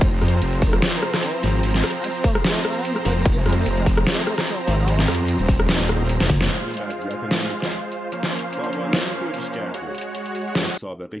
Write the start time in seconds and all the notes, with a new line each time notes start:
Already playing: F3 C4 C5
0.01 F1 A#5, kick, closed hi-hat, ride
0.21 F2, cross-stick, closed hi-hat
0.25 closed hi-hat
0.28 closed hi-hat
0.42 F1, closed hi-hat, ride
0.53 closed hi-hat
0.62 kick, open hi-hat
0.73 cross-stick
0.82 snare, closed hi-hat, ride
1.02 cross-stick, closed hi-hat
1.14 cross-stick, snare
1.23 closed hi-hat, ride
1.43 G#1, open hi-hat
1.63 closed hi-hat, ride
1.74 snare
1.84 cross-stick, closed hi-hat
1.87 closed hi-hat
1.90 closed hi-hat
2.04 closed hi-hat, ride
2.15 closed hi-hat
2.24 kick, open hi-hat
2.35 cross-stick
2.44 snare, closed hi-hat, ride
2.65 cross-stick, closed hi-hat
2.85 closed hi-hat, ride
2.96 cross-stick
3.05 F1, open hi-hat
3.25 F1, kick, closed hi-hat, ride
3.46 F2, cross-stick, closed hi-hat
3.49 closed hi-hat
3.53 closed hi-hat
3.66 F1, closed hi-hat, ride
3.77 closed hi-hat
3.86 kick, open hi-hat
3.97 cross-stick
4.07 snare, closed hi-hat, ride
4.27 cross-stick, closed hi-hat
4.38 cross-stick, snare
4.47 closed hi-hat, ride
4.67 G#1, open hi-hat
4.88 closed hi-hat, ride
4.99 snare
5.08 F2, cross-stick, closed hi-hat
5.12 closed hi-hat
5.15 closed hi-hat
5.28 closed hi-hat, ride
5.39 D#1, closed hi-hat
5.48 kick, open hi-hat
5.60 cross-stick
5.69 snare, closed hi-hat, ride
5.89 cross-stick, closed hi-hat
6.09 closed hi-hat, ride
6.20 F1, snare
6.30 kick, open hi-hat, mid tom
6.41 snare
6.50 G#3 F4 C5 F5, closed hi-hat
6.70 closed hi-hat
6.74 closed hi-hat
6.77 closed hi-hat
6.90 closed hi-hat
7.01 closed hi-hat
7.11 closed hi-hat
7.31 snare, closed hi-hat
7.51 closed hi-hat
7.62 snare
7.71 closed hi-hat
7.92 closed hi-hat
8.12 F3 A#3 C#4 F5, closed hi-hat
8.23 snare
8.32 closed hi-hat
8.36 closed hi-hat
8.39 closed hi-hat
8.53 closed hi-hat
8.64 closed hi-hat
8.73 closed hi-hat
8.93 snare, closed hi-hat
9.13 closed hi-hat
9.34 closed hi-hat
9.54 closed hi-hat
9.74 G#3 F#4 C#5 F#5, closed hi-hat
9.94 closed hi-hat
9.98 closed hi-hat
10.01 closed hi-hat
10.15 closed hi-hat
10.26 closed hi-hat
10.35 closed hi-hat
10.55 snare, closed hi-hat